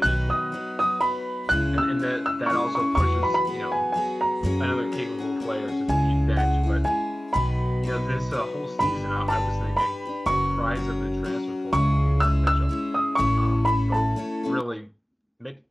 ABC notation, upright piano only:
X:1
M:3/4
L:1/16
Q:"Swing" 1/4=123
K:C#dor
V:1 name="Upright piano"
f'2 d'4 d'2 b4 | f'2 e'4 e'2 c'2 c'2 | c'2 b b3 g2 g2 a2- | a8- a2 z2 |
g4 f4 g4 | b8- b2 z2 | b4 =a4 b4 | c'8- c'2 z2 |
c'4 e'2 e'4 d'2 | c'4 b2 =a4 z2 |]